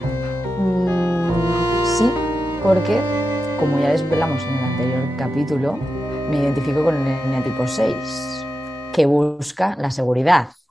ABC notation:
X:1
M:6/8
L:1/16
Q:3/8=38
K:Cm
V:1 name="Violin"
c2 B2 A2 B6 | c6 d3 z3 | e12 |]
V:2 name="Cello"
z6 F4 E2 | D4 C2 =B,6 | C12 |]
V:3 name="Grand piano"
C,,2 G,2 [EG]2 B,,,2 G,2 [DG]2 | A,,2 A,2 [CF]2 G,,2 F,2 [DG]2 | [C,,C,G,EGe]12 |]